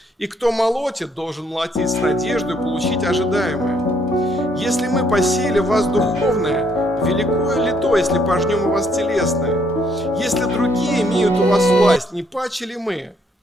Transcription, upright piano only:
1.75 B1
2.02 F#4
2.29 D4
2.57 B3
2.83 F#2
3.08 F#4
3.34 D4
3.60 B3
3.85 F#2
4.11 F#4
4.38 D4
4.65 B3
4.93 F#2
5.18 F#4
5.44 D4
5.71 B3
5.97 A1
6.22 A4
6.49 E4
6.76 C#4
7.01 E2
7.28 A4
7.56 E4
7.83 C#4
8.10 E2
8.37 A4
8.65 E4
8.93 C#4
9.20 E2
9.47 A4
9.76 E4
10.05 C#4
10.32 B1
10.59 B3
10.87 D4
11.14 F#4
11.42 B4
11.70 F#4

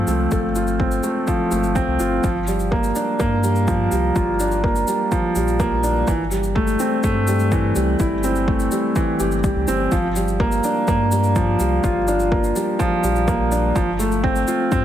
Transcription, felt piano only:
Already playing: F3 A3 C4 F4
0.08 A3
0.32 A4
0.56 F4
0.80 C4
1.03 A3
1.27 F3
1.51 A3
1.75 C4
2.00 F4
2.23 F3
2.48 G3
2.71 A#3
2.95 D4
3.19 A#3
3.43 G3
3.67 F3
3.91 G3
4.15 F4
4.40 D4
4.64 A#3
4.88 G3
5.12 F3
5.36 G3
5.60 A#3
5.83 D4
6.07 E3
6.31 G3
6.55 A3
6.80 C4
7.04 A3
7.28 G3
7.52 E3
7.76 G3
8.00 E4
8.24 C4
8.48 A3
8.72 G3
8.96 E3
9.20 G4
9.44 G3
9.68 C4
9.92 F3
10.16 G3
10.40 A#3
10.64 D4
10.88 A#3
11.12 G3
11.36 F3
11.60 G3
11.84 F4
12.08 D4
12.32 A#3
12.56 G3
12.79 F3
13.04 G3
13.28 A#3
13.52 D4
13.75 F3
13.99 A3
14.23 C4
14.48 F4
14.72 C4

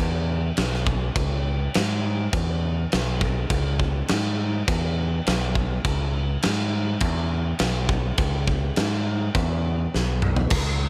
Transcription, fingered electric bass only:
0.00 E2
0.58 B1
1.16 C#2
1.76 G#2
2.33 E2
2.94 B1
3.50 C#2
4.11 G#2
4.68 E2
5.27 B1
5.85 C#2
6.45 G#2
7.01 E2
7.60 B1
8.19 C#2
8.78 G#2
9.35 E2
9.95 B1
10.52 C#2

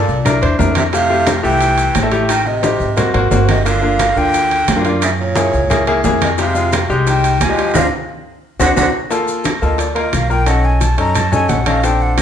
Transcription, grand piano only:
Already playing: A#3 F4 A4
0.25 D4 E4 A#4
0.42 D4 E4 C5
0.59 D4 E4 A#4
0.93 A3 E4 G4
1.10 A3 E4 G4
1.43 A3 E4 G4
2.03 A3 E4 A4
2.12 A3 E4 G4
2.62 C4 D#4 G4
2.97 A#3 C4 F#4
3.14 A#3 C4 F#4
3.31 A#3 C4 F#4
3.65 A#3 D4 F4
3.82 A#3 D4 F4
4.16 A#3 D4 F4
4.76 A#3 D4 F4
4.85 A#3 D4 F4
5.35 A#3 E4 G#4
5.70 A#3 E4 G#4
5.87 A#3 E4 G#4
6.05 A#3 E4 G#4
6.39 G#3 D#4 G4
6.54 G#3 D#4 F4
6.89 G#3 D#4 G4
7.49 G#3 D#4 G4
7.58 G#3 D#4 G4
7.75 C4 D4 F4
8.60 C4 D4 F#4
8.76 C4 D4 F#4
9.11 A#3 F4 A4
9.62 A#3 F4 A4
9.95 A#3 F4 A#4
10.30 A#3 F4 A#4
10.46 C#4 D#4 A4
10.98 C#4 D#4 A4
11.32 C#4 D#4 A4
11.66 C#4 D#4 A4
11.84 C4 D4 A4

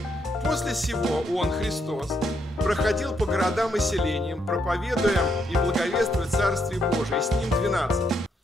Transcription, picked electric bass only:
Already playing: D2
0.25 B1
0.45 A#1
0.94 D2
1.44 D#2
1.53 D#2
1.62 D#3
2.02 A#1
2.22 D2
2.61 E2
2.81 D#2
3.30 F2
3.79 D#2
3.89 D#2
3.99 F2
4.38 G2
4.58 C2
4.97 F#1
5.16 F1
5.55 C2
5.95 muted picked electric bass stroke
6.14 F1
6.33 G1
6.73 A1
6.93 A1
7.32 C2
7.42 B1
7.52 A#1
7.90 F2

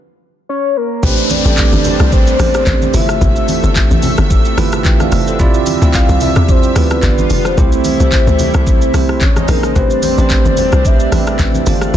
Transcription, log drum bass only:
1.03 A1
1.45 A1
1.73 G1
2.00 C2
2.39 A1
2.67 A1
2.94 G1
3.21 G1
3.63 G1
3.91 A1
4.18 G1
4.58 G1
5.12 F1
5.39 D2
5.82 D2
6.09 C2
6.36 E2
6.76 D2
7.03 G1
7.30 F1
7.58 C2
8.00 C2
8.27 D2
8.54 C2
8.94 C2
9.48 A#1
9.76 A1
10.18 A1
10.45 G1
10.73 C2
11.12 A1
11.39 A1
11.67 G1

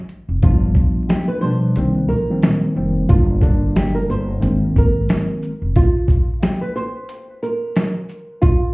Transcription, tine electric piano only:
0.42 F3 G3 B3 D4
1.42 B2 F3 G3 D4
1.77 D#3 G3 A#3 C4
2.30 D#3 G3 A#3 C4
2.75 D#3 G3 A#3 C4
3.08 D3 G3 A#3 D4
3.41 D3 G3 A#3 D4
4.40 D#3 G#3 A#3 C4

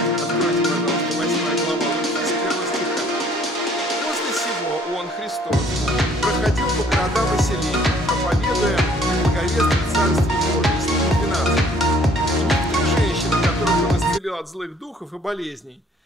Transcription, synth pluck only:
5.53 B5
5.88 D#6
6.23 B5
6.57 B5
6.92 G#5
7.15 C#6
7.39 B5
7.74 D#6
8.09 B5
8.43 B5
8.78 G#5
9.02 C#6
9.25 A#5
9.60 D#6
9.95 A#5
10.30 A#5
10.64 G#5
10.88 C#6
11.11 A#5
11.46 D#6
11.81 A#5
12.16 A#5
12.51 G#5
12.74 C#6
12.97 A#5
13.32 D#6
13.67 A#5
14.02 A#5

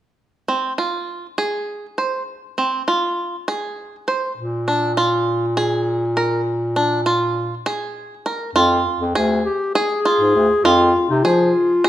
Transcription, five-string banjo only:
0.48 C4
0.78 F4
1.38 G#4
1.98 C5
2.58 C4
2.88 F4
3.48 G#4
4.08 C5
4.68 D4
4.97 F4
5.57 G#4
6.17 A#4
6.76 D4
7.06 F4
7.66 G#4
8.26 A#4
8.56 F4
9.15 G#4
9.75 G#4
10.05 F4
10.65 F4
11.25 G#4
11.84 G#4

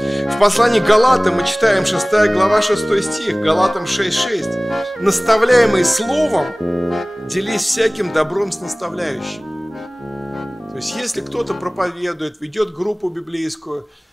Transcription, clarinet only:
0.00 C#5
0.55 C5
1.09 C#5
2.19 D#5
2.75 A#4
3.30 C5
4.42 C#5
4.96 A#4
5.46 C5
6.01 A#4
6.58 G#4
7.45 C#4
7.72 C4
8.28 A#3
8.84 G#3
9.41 D#4
9.70 C#4
10.60 A#3
11.08 A#3
11.13 G#3

